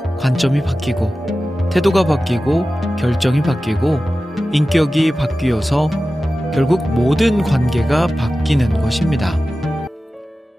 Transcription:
<<
  \new Staff \with { instrumentName = "Synth texture" } { \time 4/4 \key f \dorian \tempo 4 = 97 d'''1~ | d'''1~ | d'''1~ | d'''1 | }
  \new Staff \with { instrumentName = "Soft synth lead" } { \time 4/4 \key f \dorian ees''8 d''4. c''4 d''8 ees''8 | f''4 r2 r8 d''8~ | d''8 ees''4. f''4 g''8 bes''8~ | bes''4. r2 g''8 | }
  \new Staff \with { instrumentName = "Ambient pad" } { \time 4/4 \key f \dorian <f c' ees' aes'>1~ | <f c' ees' aes'>1 | <d ees bes g'>1~ | <d ees bes g'>1 | }
  \new Staff \with { instrumentName = "Analog synth bass" } { \clef bass \time 4/4 \key f \dorian f,8 f8 f,8 f,8 aes8 f,8 f8 f,8 | f,8 aes8 f,8 f8 f,8 f,8 aes8 f,8 | ees8 ees,8 ees,8 g8 ees,8 ees8 ees,8 ees,8 | g8 ees,8 ees8 ees,8 ees,8 g8 ees,8 ees8 | }
  \new Staff \with { instrumentName = "Synth drone" } { \clef bass \time 4/4 \key f \dorian f,1~ | f,1 | ees,1~ | ees,1 | }
>>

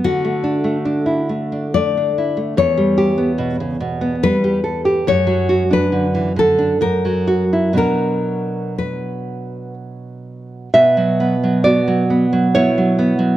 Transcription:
<<
  \new Staff \with { instrumentName = "Nylon-string guitar" } { \time 3/4 \key b \minor \tempo 4 = 68 fis'2 d''4 | cis''2 b'4 | cis''8. b'8. a'8 ais'4 | ais'4 b'4 r4 |
r2. | }
  \new Staff \with { instrumentName = "Nylon-string guitar" } { \time 3/4 \key b \minor << { r2. | r2. | r2. | r2. |
<b' e''>4 <fis' d''>4 <e' cis''>4 | } \\ { d16 a16 d'16 a16 d'16 e'16 a16 d'16 a16 d'16 e'16 a16 | e,16 g16 g'16 b16 b,16 cis16 b,16 b16 g16 g'16 a'16 g'16 | fis,16 fis16 fis'16 d'16 d16 e16 d16 d'16 fis,16 fis16 fis'16 e'16 | <b, fis d'>2. |
b,16 fis16 b16 fis16 b16 fis16 b16 fis16 b16 fis16 b16 fis16 | } >> }
>>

